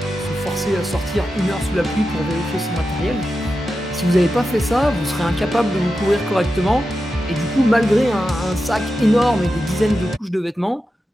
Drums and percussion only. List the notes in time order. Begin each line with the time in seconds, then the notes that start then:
0.01 crash
0.47 crash
0.93 kick, crash
1.16 kick
1.39 crash
1.62 kick
1.85 snare, crash
2.31 crash
2.76 kick, crash
2.99 kick
3.23 crash
3.45 kick
3.68 snare, crash
4.14 crash
4.60 kick, crash
4.83 kick
4.94 snare
5.05 crash
5.28 kick
5.52 snare, crash
5.98 crash
6.44 kick, crash
6.67 kick
6.79 snare
6.91 crash
7.13 kick
7.36 crash
7.83 crash
8.29 kick, crash
8.52 kick, crash
8.76 crash
8.99 crash
9.22 snare, crash
9.45 kick, crash
9.67 crash
9.90 kick, crash
10.13 kick, crash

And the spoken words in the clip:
se forcer à sortir une heure sous la pluie pour vérifier son matériel. Si vous n'avez pas fait ça, vous serez incapable de vous couvrir correctement et du coup, malgré un, sac énorme et des dizaines de couches de vêtements,